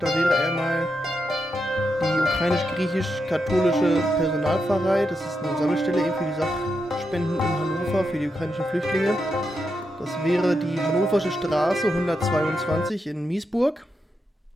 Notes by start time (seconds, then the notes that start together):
Already playing: C2 G2 C3
0.06 F5, tabla na
0.30 D5, tabla na
0.37 C3
0.55 C5, tabla tin
0.81 C5
0.96 C2
1.04 F5, tabla tin
1.29 D5, tabla na
1.53 G2 C5, tabla na, tabla ge
1.77 tabla ge
2.02 F5, tabla na, tabla ge
2.13 C3
2.25 D5, tabla ge
2.50 G2 C5, tabla na, tabla ge
2.74 C5
3.00 C5, tabla tin, tabla ge
3.09 C3
3.25 C5
3.48 D#4, tabla tin, tabla ge
3.67 C3
3.72 D4, tabla na
3.95 D#4, tabla tin, tabla ge
4.24 C2 C5
4.46 F4, tabla na, tabla ge
4.70 C5, tabla ge
4.83 G2
4.95 C5, tabla na
5.20 D#4
5.40 C3
5.44 D#4, tabla tin
5.55 D4
5.68 C5, tabla na
5.93 D4, tabla tin
5.99 C3
6.04 D#4
6.17 tabla na
6.42 F4, tabla na, tabla ge
6.56 C2
6.66 tabla ge
6.90 G4, tabla na, tabla ge
7.14 G2 C5, tabla ge
7.39 F4, tabla na, tabla ge
7.63 C5
7.71 C3
7.87 C5, tabla tin, tabla ge
8.30 C3
8.35 C5, tabla tin, tabla ge
8.60 C5, tabla na
8.83 G4, tabla tin, tabla ge
8.87 C2
8.95 A4
9.06 F4, tabla na
9.18 D#4, tabla ke
9.31 F4, tabla na, tabla ge
9.43 G2 G4
9.55 D#4 F4, tabla ge
9.67 F4
9.82 tabla te
10.03 C3 D#4, tabla te
10.28 D4, tabla tin
10.62 C3
10.77 D#4, tabla tin
11.02 tabla na
11.17 C2
11.24 F4, tabla te
11.38 tabla te
11.50 C5, tabla ke
11.62 tabla te
11.71 G2 G4, tabla te
11.85 tabla te
11.97 tabla ke
12.10 tabla te
12.20 F4, tabla na, tabla ge
12.31 C3
12.46 C5
12.70 C5, tabla tin, tabla ge